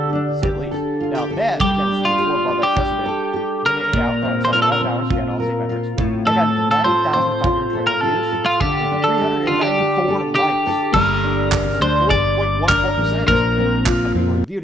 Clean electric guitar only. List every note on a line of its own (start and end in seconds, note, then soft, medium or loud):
0.00 0.10 A4 medium
1.61 2.06 G4 medium
2.05 2.65 F4 medium
2.63 3.66 G4 medium
3.66 4.41 A#4 medium
4.45 4.52 C5 medium
4.53 4.62 A#4 medium
4.62 4.72 A4 medium
4.72 4.81 A#4 medium
6.27 6.68 A4 medium
6.71 6.84 A4 medium
6.84 7.12 C5 loud
7.14 7.86 C5 loud
7.87 8.01 A#4 medium
8.01 8.45 A4 medium
8.46 8.60 F4 medium
8.60 9.06 G4 medium
9.04 9.49 A4 medium
9.47 9.61 F4 medium
9.61 10.21 G4 medium
10.35 10.96 G4 medium
10.94 11.82 A#4 medium
11.82 12.10 C5 medium
12.10 12.68 D5 medium
12.68 13.23 A#4 medium
13.28 14.11 A#4 medium